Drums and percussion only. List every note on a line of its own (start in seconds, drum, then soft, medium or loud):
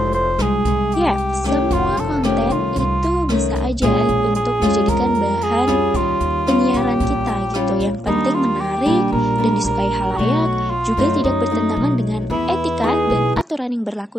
0.12 closed hi-hat soft
0.39 kick soft
0.39 cross-stick medium
0.39 closed hi-hat soft
0.65 kick medium
0.65 closed hi-hat medium
0.92 closed hi-hat soft
1.18 closed hi-hat soft
1.44 kick soft
1.44 cross-stick medium
1.44 closed hi-hat soft
1.71 kick medium
1.71 closed hi-hat medium
1.97 closed hi-hat soft
2.23 cross-stick medium
2.23 closed hi-hat soft
2.50 kick soft
2.50 closed hi-hat soft
2.76 kick medium
2.76 closed hi-hat medium
3.03 closed hi-hat soft
3.29 cross-stick medium
3.29 closed hi-hat soft
3.55 kick soft
3.55 closed hi-hat soft
3.82 kick medium
3.82 cross-stick medium
3.82 closed hi-hat soft
4.08 closed hi-hat soft
4.35 closed hi-hat soft
4.62 kick soft
4.62 cross-stick medium
4.62 closed hi-hat soft
4.88 kick medium
4.88 closed hi-hat medium
5.15 closed hi-hat soft
5.41 closed hi-hat soft
5.67 kick soft
5.67 cross-stick medium
5.67 closed hi-hat soft
5.94 kick medium
5.94 closed hi-hat medium
6.20 closed hi-hat soft
6.47 cross-stick medium
6.47 closed hi-hat soft
6.74 kick soft
6.74 closed hi-hat soft
7.00 kick medium
7.00 closed hi-hat medium
7.27 closed hi-hat soft
7.54 cross-stick medium
7.54 closed hi-hat soft
7.80 kick soft
7.80 closed hi-hat soft